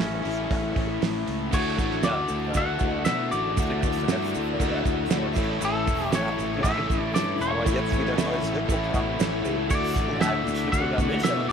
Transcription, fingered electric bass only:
0.00 0.20 A1 medium
0.25 0.46 A1 medium
0.51 0.72 A1 medium
0.76 0.97 A1 medium
1.02 1.23 A1 medium
1.28 1.49 C#2 medium
1.53 1.77 D2 medium
1.79 2.02 A1 medium
2.05 2.28 D2 medium
2.30 2.53 D2 medium
2.55 2.79 D2 loud
2.81 3.04 D2 medium
3.07 3.30 B2 medium
3.33 3.56 A1 medium
3.58 4.05 D2 loud
4.10 4.33 G2 medium
4.35 4.58 D2 medium
4.61 4.84 D2 medium
4.85 5.09 D2 medium
5.11 5.34 D2 medium
5.37 5.60 A1 medium
5.62 5.86 A1 loud
5.87 6.11 E1 medium
6.14 6.37 A1 medium
6.39 6.62 A1 medium
6.64 6.87 A1 loud
6.90 7.13 A1 medium
7.16 7.39 G2 medium
7.41 7.64 E1 medium
7.67 8.14 A1 loud
8.17 8.41 D2 medium
8.43 8.66 A1 medium
8.69 8.92 A1 loud
8.94 9.17 A1 medium
9.20 9.43 A1 medium
9.45 9.68 C#2 medium
9.71 9.94 D2 loud
9.97 10.19 A1 medium
10.22 10.45 D2 medium
10.47 10.70 D2 medium
10.73 10.96 D2 loud
10.98 11.21 D2 medium
11.24 11.47 B2 medium

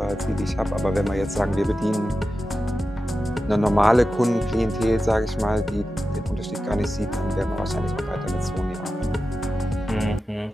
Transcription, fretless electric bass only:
0.00 0.13 F#1 loud
0.20 0.56 F#1 medium
0.66 1.08 F#1 medium
1.06 1.27 C#2 medium
1.35 1.56 F#1 medium
1.64 1.75 F#1 medium
2.10 2.44 F#1 medium
2.50 2.87 F#1 medium
2.96 3.30 F#1 medium
3.37 3.48 C#2 medium
3.66 3.87 F#1 loud
3.95 4.06 F#1 medium
4.41 4.75 F#1 loud
4.81 5.17 F#1 medium
5.27 5.61 F#1 medium
5.68 5.79 C#2 medium
5.97 6.17 F#1 loud
6.26 6.37 F#1 medium
6.71 7.05 F#1 loud
7.12 7.48 F#1 loud
7.58 7.92 F#1 medium
7.99 8.10 C#2 medium
8.28 8.48 F#1 loud
8.56 8.67 F#1 medium
9.02 9.36 F#1 medium
9.42 9.79 F#1 medium
9.89 10.19 F#1 medium

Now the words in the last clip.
als die, die ich habe. Aber wenn wir jetzt sagen, wir bedienen eine normale Kundenklientel, sage ich mal, die den Unterschied gar nicht sieht, dann werden wir wahrscheinlich auch weiter mit Sony arbeiten. Mhm.